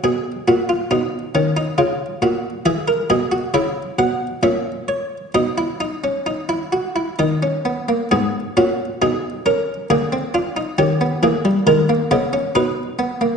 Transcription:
<<
  \new Staff \with { instrumentName = "Harpsichord" } { \time 3/4 \key gis \minor \tempo 4 = 68 << { r2. | e''8 dis''8 e''8 fis''8 e''8 cis''8 | dis''2 dis''4 | gis'8 fis'8 gis'8 ais'8 gis'8 eis'8 |
g'8 gis'8 ais'8 dis''8 b'4 | } \\ { gis'8 fis'16 eis'16 dis'8 cis'16 dis'16 eis'8 fis'8 | gis'16 ais'16 gis'16 fis'16 e'4 cis'4 | dis'16 e'16 dis'16 cis'16 dis'16 e'16 fis'16 e'16 dis'16 cis'16 b16 ais16 | b8 cis'8 dis'8 cis'8 ais16 bis16 d'16 dis'16 |
cis'16 b16 ais16 g16 gis16 ais16 b16 cis'16 dis'8 b16 ais16 | } >> }
  \new Staff \with { instrumentName = "Harpsichord" } { \clef bass \time 3/4 \key gis \minor b,8 ais,8 b,8 dis8 cis8 ais,8 | e8 b,8 cis8 b,8 ais,4 | b,2 dis4 | gis,8 ais,8 b,4 d4 |
dis8 e8 dis8 cis8 b,4 | }
>>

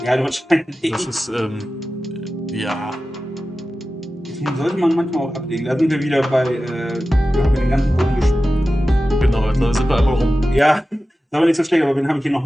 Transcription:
<<
  \new Staff \with { instrumentName = "Nylon-string guitar" } { \time 4/4 \key f \minor \tempo 4 = 136 r1 | r1 | r1 | r1 |
g'8 aes'8 c''4 g'8 aes'8 ees'8 f'8 | g'8 aes'8 c''4 g'8 aes'8 ees'8 f'8 | }
  \new Staff \with { instrumentName = "Ambient pad" } { \time 4/4 \key f \minor << { g'1~ | g'1 | f'1 | g'1~ |
g'1~ | g'1 | } \\ { <f aes c'>1~ | <f aes c'>1 | <ees bes>1~ | <ees bes>1 |
<aes c'>1~ | <aes c'>1 | } >> }
  \new Staff \with { instrumentName = "808-style bass" } { \clef bass \time 4/4 \key f \minor r1 | r1 | r1 | r1 |
f,,8. f,,4 f,16. f,,16. f,,8. g,,8. | f,,8. f,,4.~ f,,16 f,,4. | }
  \new DrumStaff \with { instrumentName = "Drums" } \drummode { \time 4/4 hh8 hh8 hh8 hho8 <hc hh>8 hh8 hh8 hh8 | hh8 hh8 hh8 hh8 <hc hh>8 hh8 hh8 hh8 | hh8 hh8 hh8 hho8 <hc hh>8 hh8 hh8 hh8 | hh8 hh8 hh16 hh16 hh8 <hc hh>8 hh8 hh8 hh32 hh32 hh32 hh32 |
<hh bd>8 hh16 bd16 hh8 hho8 <hc hh>8 <hh bd>8 hh8 hh8 | <hh bd>8 hh16 bd16 hh8 hh8 <hc hh>8 <hh bd>8 hh8 hh8 | }
>>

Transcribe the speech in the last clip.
Ja, wahrscheinlich. Das ist, ähm, ja, Jetzt sollte man manchmal auch ablegen. Da sind wir wieder bei, äh, wir haben den ganzen Bogen gespannt. genau, jetzt sind wir einmal rum. Ja, ist aber nicht so schlecht, aber wen habe ich hier noch?